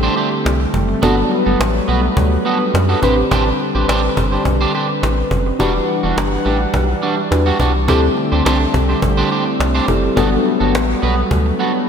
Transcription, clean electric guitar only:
0.03 0.15 D4 medium
0.03 0.15 G4 medium
0.03 0.16 C5 medium
0.16 0.30 D4 medium
0.16 0.31 G4 medium
0.16 0.30 C5 medium
0.31 muted clean electric guitar stroke soft
0.45 muted clean electric guitar stroke soft
0.60 muted clean electric guitar stroke soft
0.89 muted clean electric guitar stroke soft
1.02 1.20 B3 loud
1.02 1.17 F#4 medium
1.02 1.16 A4 medium
1.17 muted clean electric guitar stroke soft
1.31 muted clean electric guitar stroke soft
1.46 1.59 B3 soft
1.46 1.59 F#4 medium
1.46 1.58 A4 medium
1.75 muted clean electric guitar stroke soft
1.88 2.05 B3 medium
1.88 2.03 F#4 medium
1.88 2.03 B4 medium
2.03 muted clean electric guitar stroke soft
2.17 muted clean electric guitar stroke soft
2.32 muted clean electric guitar stroke medium
2.45 2.63 B3 medium
2.45 2.60 F#4 medium
2.45 2.59 A4 medium
2.60 muted clean electric guitar stroke soft
2.74 muted clean electric guitar stroke soft
2.89 3.05 B3 medium
2.89 3.02 F#4 medium
2.89 3.03 A4 medium
3.02 3.16 D4 medium
3.02 3.16 G4 medium
3.02 3.16 C5 medium
3.18 muted clean electric guitar stroke soft
3.31 3.48 D4 medium
3.31 3.46 G4 medium
3.31 3.45 C5 loud
3.46 muted clean electric guitar stroke soft
3.60 muted clean electric guitar stroke soft
3.75 3.87 D4 medium
3.75 3.87 G4 medium
3.75 3.87 C5 medium
3.88 4.05 D4 medium
3.88 4.03 G4 medium
3.88 4.02 C5 loud
4.04 muted clean electric guitar stroke medium
4.17 muted clean electric guitar stroke soft
4.32 4.44 D4 medium
4.32 4.44 G4 medium
4.32 4.44 C5 medium
4.46 muted clean electric guitar stroke soft
4.61 4.73 D4 medium
4.61 4.73 G4 medium
4.61 4.74 C5 medium
4.74 4.88 D4 medium
4.74 4.88 G4 medium
4.74 4.88 C5 medium
4.89 muted clean electric guitar stroke soft
5.03 muted clean electric guitar stroke soft
5.18 muted clean electric guitar stroke soft
5.46 muted clean electric guitar stroke medium
5.60 5.77 G3 medium
5.60 5.75 D4 loud
5.60 5.74 F#4 loud
5.75 muted clean electric guitar stroke soft
5.88 muted clean electric guitar stroke soft
6.03 6.16 G3 medium
6.03 6.16 D4 medium
6.03 6.15 F#4 medium
6.32 muted clean electric guitar stroke soft
6.45 6.62 G3 medium
6.45 6.60 D4 medium
6.45 6.60 G4 medium
6.60 muted clean electric guitar stroke soft
6.74 muted clean electric guitar stroke soft
6.89 muted clean electric guitar stroke soft
7.02 7.20 G3 medium
7.02 7.17 D4 medium
7.02 7.16 F#4 medium
7.17 muted clean electric guitar stroke soft
7.31 muted clean electric guitar stroke soft
7.46 7.58 G3 medium
7.46 7.59 D4 medium
7.46 7.59 F#4 medium
7.59 7.73 G3 medium
7.59 7.74 D4 medium
7.59 7.73 F#4 medium
7.75 muted clean electric guitar stroke soft
7.88 8.05 D4 medium
7.88 8.03 G4 medium
7.88 8.02 C5 loud
8.03 muted clean electric guitar stroke medium
8.17 muted clean electric guitar stroke soft
8.32 8.44 D4 medium
8.32 8.44 G4 medium
8.32 8.44 C5 medium
8.45 8.62 D4 medium
8.45 8.60 G4 medium
8.45 8.59 C5 loud
8.60 muted clean electric guitar stroke soft
8.74 muted clean electric guitar stroke soft
8.89 9.01 D4 soft
8.89 9.01 G4 soft
8.89 9.01 C5 medium
9.02 muted clean electric guitar stroke soft
9.17 9.30 D4 medium
9.17 9.30 G4 medium
9.17 9.31 C5 medium
9.31 9.45 D4 medium
9.31 9.45 G4 medium
9.31 9.45 C5 medium
9.46 muted clean electric guitar stroke soft
9.60 muted clean electric guitar stroke soft
9.75 9.87 D4 medium
9.75 9.87 G4 medium
9.75 9.88 C5 medium
9.88 muted clean electric guitar stroke medium
10.03 muted clean electric guitar stroke soft
10.16 10.34 B3 medium
10.16 10.31 F#4 medium
10.16 10.31 A4 medium
10.32 muted clean electric guitar stroke soft
10.45 muted clean electric guitar stroke soft
10.60 10.73 B3 medium
10.60 10.73 F#4 medium
10.60 10.73 A4 medium
10.89 muted clean electric guitar stroke soft
11.02 11.20 B3 medium
11.02 11.17 F#4 medium
11.02 11.17 B4 medium
11.17 muted clean electric guitar stroke soft
11.31 muted clean electric guitar stroke soft
11.46 muted clean electric guitar stroke medium
11.59 11.77 B3 medium
11.59 11.74 F#4 medium
11.59 11.73 A4 medium
11.75 muted clean electric guitar stroke soft

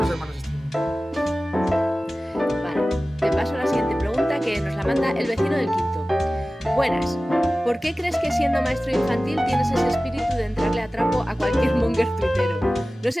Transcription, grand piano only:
0.74 1.12 E4 medium
0.74 1.11 A4 medium
0.74 1.12 C5 medium
0.74 1.12 E5 medium
1.16 1.66 D4 medium
1.16 1.66 D5 medium
1.53 1.66 F#3 medium
1.53 1.66 C4 medium
1.53 1.66 E4 medium
1.53 1.67 A4 medium
1.71 2.34 E4 medium
1.71 2.34 A4 medium
1.71 2.35 C5 medium
1.71 2.34 E5 loud
2.35 2.48 G3 medium
2.35 2.48 B3 medium
2.35 2.48 D#4 medium
2.35 2.38 A4 medium
2.39 2.76 D4 medium
2.39 2.76 A4 medium
2.39 2.76 B4 medium
2.39 2.76 D5 medium
2.75 2.89 G3 medium
2.75 2.89 B3 medium
2.75 2.89 D#4 medium
2.75 2.90 B4 medium
3.22 3.59 E4 medium
3.22 3.31 G4 medium
3.22 3.59 B4 medium
3.22 3.59 E5 loud
3.30 3.56 E3 medium
3.30 3.56 B3 soft
3.30 3.56 D4 medium
3.30 3.57 G4 medium
3.62 3.71 D4 medium
3.62 4.13 G4 medium
3.62 4.13 B4 medium
3.62 4.12 D5 medium
3.71 3.97 E3 medium
3.71 3.97 B3 medium
3.71 3.98 D4 medium
3.71 3.98 A4 medium
4.18 4.81 E4 medium
4.18 4.81 G4 medium
4.18 4.81 B4 medium
4.18 4.81 E5 loud
4.85 4.95 C#4 medium
4.85 4.96 G4 medium
4.85 5.22 A#4 medium
4.85 5.22 C#5 medium
4.96 5.21 F3 medium
4.96 5.21 C4 medium
4.96 5.22 C#4 medium
4.96 5.22 G4 medium
5.37 5.62 F3 medium
5.37 5.62 C4 medium
5.37 5.63 C#4 medium
5.37 5.63 G4 medium
5.67 6.05 A4 medium
5.67 6.04 A5 loud
6.09 6.59 G4 medium
6.09 6.59 C#5 medium
6.09 6.59 D#5 medium
6.09 6.59 G5 medium
6.65 7.28 A4 medium
6.65 7.28 E5 medium
6.65 7.28 F5 medium
6.65 7.27 A5 medium
6.87 7.26 F3 medium
6.87 7.26 C4 medium
6.87 7.27 D4 medium
6.87 7.27 F4 medium
7.29 7.41 E3 medium
7.29 7.42 C4 medium
7.29 7.42 D4 medium
7.29 7.43 E4 medium
7.29 7.69 F4 medium
7.29 7.69 C5 medium
7.29 7.69 D5 medium
7.29 7.69 F5 medium
8.14 8.26 E5 medium
8.30 8.54 F5 loud
8.53 8.66 D#5 medium
8.70 8.95 C5 medium
8.93 9.45 F#3 medium
8.93 9.46 A#3 medium
8.93 9.46 C4 medium
8.93 9.46 G#4 medium
8.93 9.08 C#5 medium
9.38 9.49 F#5 loud
9.53 9.77 G#5 loud
9.73 9.87 F3 medium
9.73 9.87 A#3 medium
9.73 9.88 D4 medium
9.73 9.88 F4 loud
9.73 9.90 F#5 loud
9.93 10.18 E5 medium
10.18 10.26 F5 loud
10.57 10.69 F3 medium
10.57 10.70 A#3 medium
10.57 10.70 D4 medium
10.57 10.70 A4 medium
10.98 11.11 F3 medium
10.98 11.11 A#3 medium
10.98 11.11 D4 medium
10.98 11.11 A4 medium
11.43 11.54 B4 loud
11.52 11.77 F3 medium
11.52 11.77 C4 medium
11.52 11.78 D4 medium
11.52 11.78 A4 medium
11.57 11.82 C5 loud
11.82 11.95 E4 medium
11.97 12.22 A4 medium
12.22 12.35 C5 loud
12.39 12.54 B4 loud
12.62 12.74 G3 medium
12.62 12.75 B3 medium
12.62 12.75 F4 medium
12.62 12.75 G4 medium

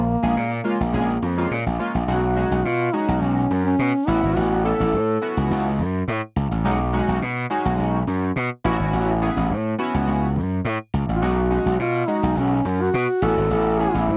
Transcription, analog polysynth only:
0.22 0.40 G#3 medium
0.22 0.40 A#3 medium
0.22 0.40 C#4 medium
0.22 0.40 G#4 loud
0.64 0.77 G#3 medium
0.64 0.77 A#3 medium
0.64 0.77 C#4 medium
0.64 0.77 F4 loud
0.93 1.12 G#3 medium
0.93 1.12 A#3 medium
0.93 1.12 C#4 medium
0.93 1.12 G#4 loud
1.38 1.54 G#3 medium
1.38 1.54 A#3 medium
1.38 1.55 C#4 medium
1.38 1.55 F4 loud
1.79 1.92 G#3 medium
1.79 1.92 A#3 medium
1.79 1.92 C#4 medium
1.79 1.92 F4 loud
2.08 2.20 G#3 medium
2.08 2.20 C#4 medium
2.08 2.20 D#4 medium
2.08 2.21 F#4 medium
2.36 2.60 G#3 medium
2.36 2.60 C#4 medium
2.36 2.60 D#4 medium
2.36 2.60 F#4 medium
2.93 3.41 G#3 medium
2.93 3.41 C#4 medium
2.93 3.41 D#4 medium
2.93 3.41 F#4 medium
4.07 4.54 B3 medium
4.07 4.54 C#4 medium
4.07 4.54 E4 medium
4.07 4.54 F#4 loud
4.65 4.89 B3 medium
4.65 4.89 C#4 medium
4.65 4.89 E4 medium
4.65 4.89 A4 medium
5.22 5.69 B3 medium
5.22 5.70 C#4 medium
5.22 5.70 E4 medium
5.22 5.70 F#4 loud
6.65 6.77 G#3 loud
6.65 6.77 C#4 medium
6.65 6.78 D#4 medium
6.65 6.78 F#4 loud
6.93 7.17 G#3 loud
6.93 7.17 C#4 medium
6.93 7.17 D#4 medium
6.93 7.18 F#4 loud
7.50 7.98 G#3 loud
7.50 7.98 C#4 medium
7.50 7.98 D#4 medium
7.50 7.98 F#4 loud
8.64 9.11 B3 loud
8.64 9.11 C#4 loud
8.64 9.11 E4 loud
8.64 9.12 F#4 loud
9.22 9.46 B3 medium
9.22 9.46 C#4 medium
9.22 9.46 E4 medium
9.22 9.46 G#4 loud
9.79 10.26 B3 loud
9.79 10.27 C#4 medium
9.79 10.27 E4 medium
9.79 10.27 F#4 loud
11.22 11.34 G#3 medium
11.22 11.34 C#4 medium
11.22 11.35 D#4 medium
11.22 11.35 F#4 medium
11.50 11.74 G#3 medium
11.50 11.75 C#4 medium
11.50 11.75 D#4 medium
11.50 11.75 F#4 medium
12.08 12.55 G#3 medium
12.08 12.55 C#4 medium
12.08 12.55 D#4 medium
12.08 12.56 F#4 medium
13.22 13.68 B3 medium
13.22 13.69 C#4 medium
13.22 13.69 E4 medium
13.22 13.69 F#4 loud
13.79 14.03 B3 medium
13.79 14.03 C#4 medium
13.79 14.03 E4 medium
13.79 14.04 G#4 medium

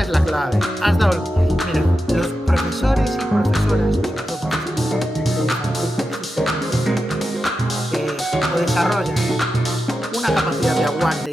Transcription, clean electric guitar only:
0.00 0.12 D#5 medium
0.13 0.62 F4 loud
0.13 0.63 F#4 medium
0.13 0.63 C#5 loud
0.86 1.35 D#4 medium
0.86 1.36 F#4 medium
0.86 1.36 A4 medium
1.49 1.60 D#4 medium
1.49 1.60 F#4 medium
1.49 1.61 A4 medium
1.73 1.91 D#4 medium
1.73 1.92 F#4 medium
1.73 1.92 A4 medium
2.08 2.57 C#4 loud
2.08 2.58 G#4 loud
2.08 2.58 C5 loud
2.81 3.30 C4 medium
2.81 3.31 F#4 medium
2.81 3.31 A#4 medium
3.44 3.55 C4 medium
3.44 3.55 F#4 medium
3.44 3.56 A#4 medium
3.68 3.86 C4 medium
3.68 3.87 F#4 medium
3.68 3.87 A#4 medium
4.03 4.17 F4 loud
4.03 4.18 F#4 loud
4.03 4.18 C#5 loud
4.28 muted clean electric guitar stroke soft
4.66 4.76 F4 medium
4.66 4.76 F#4 medium
4.66 4.77 G#4 medium
4.76 5.26 D#4 medium
4.76 5.26 F#4 medium
4.76 5.27 A4 loud
5.39 5.50 D#4 medium
5.39 5.51 F#4 medium
5.39 5.51 C5 medium
5.64 muted clean electric guitar stroke soft
5.98 6.13 C#4 loud
5.98 6.13 G#4 loud
5.98 6.14 C5 loud
6.23 muted clean electric guitar stroke soft
6.61 6.71 C#4 medium
6.61 6.72 G#4 medium
6.61 6.72 C5 medium
6.72 7.21 F#4 medium
6.72 7.21 A#4 medium
6.72 7.22 C5 loud
7.34 7.45 F#4 medium
7.34 7.46 A#4 medium
7.34 7.46 C5 loud
7.59 muted clean electric guitar stroke soft
7.93 8.08 F4 loud
7.93 8.08 F#4 loud
7.93 8.09 C#5 loud
8.18 muted clean electric guitar stroke soft
8.56 8.66 F4 medium
8.56 8.66 F#4 medium
8.56 8.68 C#5 loud
8.67 9.16 D#4 medium
8.67 9.16 F#4 medium
8.67 9.17 A4 loud
9.29 9.40 D#4 medium
9.29 9.41 F#4 medium
9.29 9.41 A4 loud
9.54 muted clean electric guitar stroke soft
9.88 10.03 C#4 loud
9.88 10.03 G#4 loud
9.88 10.04 C5 loud
10.13 muted clean electric guitar stroke soft
10.51 10.61 C#4 loud
10.51 10.62 G#4 medium
10.51 10.63 C5 loud
10.62 11.11 C4 medium
10.62 11.11 F#4 medium
10.62 11.12 A#4 loud

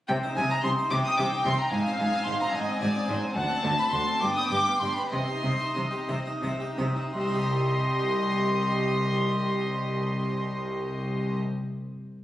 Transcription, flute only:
0.08 0.34 G5 medium
0.36 0.52 G#5 medium
0.50 0.66 A#5 medium
0.64 0.93 C6 medium
0.92 1.04 D6 medium
1.05 1.19 D#6 medium
1.20 1.46 D6 medium
1.47 1.53 C6 medium
1.61 1.67 A#5 medium
1.74 2.00 G#5 medium
2.02 2.28 G#5 medium
2.28 2.43 C6 medium
2.41 2.57 A#5 medium
2.55 3.36 G#5 loud
3.36 3.64 F#5 medium
3.65 3.78 A5 medium
3.79 3.85 B5 medium
3.93 4.00 C6 medium
4.22 4.28 D6 medium
4.37 4.51 D#6 medium
4.51 4.81 D6 loud
4.79 4.96 C6 medium
4.94 5.10 B5 medium
5.10 6.06 C6 medium
7.13 11.36 C6 medium

